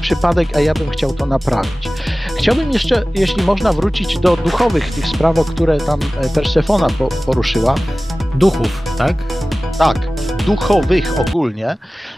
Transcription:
0.10 sub bass E1, synth arpeggio sound D3, synth stab E3 B3 B4, kick, mid tom, open hi-hat
0.21 sub bass E1, closed hi-hat
0.32 synth arpeggio sound E3, kick, closed hi-hat
0.43 snare
0.54 sub bass E1, synth arpeggio sound E3, synth stab E3 B3 B4, open hi-hat
0.65 sub bass E1, closed hi-hat, mid tom
0.76 synth arpeggio sound E3, kick, snare, closed hi-hat
0.87 synth arpeggio sound D3, synth stab E3 B3 B4, mid tom
0.98 sub bass E1, open hi-hat
1.09 sub bass E1, synth arpeggio sound E3, closed hi-hat
1.19 synth stab E3 B3 B4, kick, closed hi-hat
1.31 synth arpeggio sound E3
1.41 sub bass E1, open hi-hat
1.53 sub bass E1, synth arpeggio sound E3, synth stab E3 B3 B4, closed hi-hat
1.63 synth arpeggio sound D3, kick, snare, closed hi-hat
1.85 sub bass E1, synth arpeggio sound E3, synth stab E3 B3 B4, mid tom, open hi-hat
1.97 sub bass E1, closed hi-hat
2.07 synth arpeggio sound E3, kick, closed hi-hat
2.29 sub bass E1, synth stab E3 B3 B4, synth arpeggio sound E3, open hi-hat
2.40 sub bass E1, synth arpeggio sound D3, closed hi-hat, mid tom
2.51 kick, snare, closed hi-hat
2.62 synth stab E3 B3 B4, synth arpeggio sound E3, mid tom
2.73 sub bass E1, open hi-hat
2.84 sub bass E1, synth arpeggio sound E3, closed hi-hat
2.95 synth stab E3 B3 B4, kick, closed hi-hat
3.06 synth arpeggio sound E3
3.16 sub bass E1, synth arpeggio sound D3, open hi-hat
3.28 sub bass E1, synth stab E3 B3 B4, closed hi-hat
3.38 synth arpeggio sound E3, kick, snare, closed hi-hat
3.60 sub bass E1, synth stab E3 B3 B4, synth arpeggio sound E3, kick, mid tom, open hi-hat
3.72 sub bass E1, closed hi-hat
3.82 synth arpeggio sound E3, kick, closed hi-hat
3.94 synth arpeggio sound D3, snare
4.04 sub bass E1, synth stab E3 B3 B4, open hi-hat
4.16 sub bass E1, synth arpeggio sound F3, closed hi-hat, mid tom
4.26 synth stab E3 B3 B4, kick, snare, closed hi-hat
4.38 synth stab E3 B3 B4, synth arpeggio sound F3, mid tom
4.48 sub bass E1, clap, open hi-hat
4.59 sub bass E1, synth stab E3 B3 B4, synth arpeggio sound E3, clap, closed hi-hat
4.70 synth stab E3 B3 B4, synth arpeggio sound E3, ambient pad E4, kick, closed hi-hat, crash, impact
4.81 synth arpeggio sound D3
4.87 ambient pad E5
4.92 sub bass E1, open hi-hat
5.03 sub bass E1, synth arpeggio sound E3, synth stab E3 B3 B4, closed hi-hat
5.14 ambient pad B4, kick, snare, closed hi-hat
5.25 synth arpeggio sound E3
5.36 sub bass E1, synth stab E3 B3 B4, mid tom, open hi-hat
5.47 sub bass E1, synth arpeggio sound E3, closed hi-hat
5.57 synth arpeggio sound D3, kick, closed hi-hat
5.79 sub bass E1, synth arpeggio sound E3, synth stab E3 B3 B4, open hi-hat
5.91 sub bass E1, closed hi-hat, mid tom
5.99 synth arpeggio sound E3, ambient pad E6, kick, snare, closed hi-hat
6.13 synth stab E3 B3 B4, mid tom
6.23 sub bass E1, synth arpeggio sound E3, open hi-hat
6.35 sub bass E1, synth arpeggio sound D3, closed hi-hat
6.45 synth stab E3 B3 B4, kick, closed hi-hat
6.57 synth arpeggio sound E3
6.67 sub bass E1, open hi-hat
6.78 sub bass E1, synth arpeggio sound E3, synth stab E3 B3 B4, closed hi-hat
6.89 kick, snare, closed hi-hat
7.00 synth arpeggio sound E3
7.11 sub bass E1, synth arpeggio sound D3, synth stab E3 B3 B4, mid tom, open hi-hat
7.22 sub bass E1, closed hi-hat
7.33 synth arpeggio sound E3, kick, closed hi-hat
7.44 snare
7.54 sub bass E1, synth arpeggio sound E3, synth stab E3 B3 B4, open hi-hat
7.66 sub bass E1, closed hi-hat, mid tom
7.76 synth arpeggio sound E3, kick, snare, closed hi-hat
7.88 synth arpeggio sound D3, synth stab E3 B3 B4, mid tom
7.98 sub bass E1, open hi-hat
8.10 sub bass E1, synth arpeggio sound E3, closed hi-hat
8.20 synth stab E3 B3 B4, kick, closed hi-hat
8.32 synth arpeggio sound E3
8.42 sub bass E1, open hi-hat
8.54 sub bass E1, synth arpeggio sound E3, synth stab E3 B3 B4, closed hi-hat
8.64 synth arpeggio sound D3, kick, snare, closed hi-hat
8.86 sub bass E1, synth arpeggio sound E3, synth stab E3 B3 B4, mid tom, open hi-hat
8.97 sub bass E1, closed hi-hat
9.08 synth arpeggio sound E3, kick, closed hi-hat
9.30 sub bass E1, synth stab E3 B3 B4, synth arpeggio sound E3, open hi-hat
9.41 sub bass E1, synth arpeggio sound D3, closed hi-hat, mid tom
9.49 ambient pad G6, kick, snare, closed hi-hat
9.63 synth arpeggio sound E3, synth stab E3 B3 B4, mid tom
9.73 sub bass E1, open hi-hat
9.85 sub bass E1, synth arpeggio sound E3, closed hi-hat
9.95 synth stab E3 B3 B4, kick, closed hi-hat
10.07 synth arpeggio sound E3
10.17 sub bass E1, synth arpeggio sound D3, open hi-hat
10.29 sub bass E1, synth stab E3 B3 B4, closed hi-hat
10.39 synth arpeggio sound E3, kick, snare, closed hi-hat
10.61 sub bass E1, synth arpeggio sound E3, synth stab E3 B3 B4, mid tom, open hi-hat
10.73 sub bass E1, closed hi-hat
10.83 synth arpeggio sound E3, kick, closed hi-hat
10.94 synth arpeggio sound D3, snare
11.05 sub bass E1, synth stab E3 B3 B4, open hi-hat
11.16 sub bass E1, synth arpeggio sound E3, closed hi-hat, mid tom
11.27 kick, snare, closed hi-hat

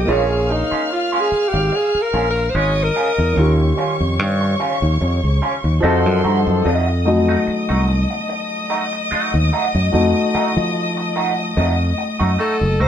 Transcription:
Already playing: alto saxophone G4
0.05 fingered electric bass A#1, clean electric guitar G#3 C#4 F4, grand piano A#3 F4, violin section F5 F6
0.09 grand piano G#4 C#5, alto saxophone G#4
0.31 muted clean electric guitar stroke
0.49 alto saxophone D#4, muted clean electric guitar stroke
0.71 clean electric guitar G#3 C#4 F4, muted fingered electric bass stroke
0.90 alto saxophone F4, muted clean electric guitar stroke
1.12 clean electric guitar G#3 C#4 F4
1.20 alto saxophone G#4
1.32 muted fingered electric bass stroke
1.48 alto saxophone G4
1.53 fingered electric bass G#1, muted clean electric guitar stroke
1.72 alto saxophone G#4, muted clean electric guitar stroke
1.95 muted fingered electric bass stroke
2.02 alto saxophone A#4
2.13 fingered electric bass A#1, clean electric guitar G#3 C#4 F4
2.30 alto saxophone A#4
2.36 muted clean electric guitar stroke
2.50 alto saxophone C5
2.55 fingered electric bass G#1, clean electric guitar G#3 C#4 F4, alto saxophone C#5, violin section D#5 D#6
2.77 muted clean electric guitar stroke
2.83 alto saxophone A#4
2.96 clean electric guitar G#3 C#4 F4
3.18 fingered electric bass E2, muted clean electric guitar stroke
3.33 fingered electric bass D#2, grand piano D#3 C#4, violin section C#5 C#6
3.38 grand piano F4 G4
3.77 clean electric guitar G3 C#4 F4
4.00 fingered electric bass F2
4.19 fingered electric bass G2
4.41 muted clean electric guitar stroke
4.60 clean electric guitar G3 C#4 F4
4.82 fingered electric bass D#2
5.01 fingered electric bass F2, muted clean electric guitar stroke
5.24 fingered electric bass C#2
5.42 clean electric guitar G3 C#4 F4
5.64 fingered electric bass D#2, muted clean electric guitar stroke
5.80 fingered electric bass F2, grand piano F3 D#4 F#4 A4, clean electric guitar A3 D#4 F#4, violin section C5 C6
6.06 fingered electric bass F#2
6.24 fingered electric bass G2, clean electric guitar A3 D#4 F#4
6.46 fingered electric bass F#2, muted clean electric guitar stroke
6.65 fingered electric bass F2, clean electric guitar A3 D#4 F#4, violin section D#5 D#6
6.87 muted clean electric guitar stroke
7.05 grand piano F#3 A3 D#4, muted clean electric guitar stroke
7.28 clean electric guitar A3 D#4 F#4
7.47 muted clean electric guitar stroke, muted fingered electric bass stroke
7.69 fingered electric bass C2, clean electric guitar A3 D#4 F#4
7.88 muted clean electric guitar stroke
8.10 muted clean electric guitar stroke
8.29 muted clean electric guitar stroke
8.70 clean electric guitar A3 D#4 F#4
8.93 muted clean electric guitar stroke
9.11 clean electric guitar A3 D#4 F#4, muted fingered electric bass stroke
9.34 fingered electric bass D#2, muted clean electric guitar stroke
9.53 clean electric guitar A3 D#4 F#4
9.75 fingered electric bass F#2, muted clean electric guitar stroke
9.92 fingered electric bass F2, grand piano A3 D#4 F#4
10.34 clean electric guitar A3 D#4 F#4, muted fingered electric bass stroke
10.57 fingered electric bass F3
10.97 muted clean electric guitar stroke
11.16 clean electric guitar A3 D#4 F#4
11.38 muted clean electric guitar stroke
11.57 fingered electric bass F2, clean electric guitar A3 D#4 F#4
11.98 muted clean electric guitar stroke
12.19 fingered electric bass F#2, clean electric guitar A3 D#4 F#4
12.39 clean electric guitar A3 D#4 F#4, alto saxophone A4
12.61 fingered electric bass F#1, muted clean electric guitar stroke
12.80 fingered electric bass C#2, clean electric guitar A3 D#4 F#4, alto saxophone C5

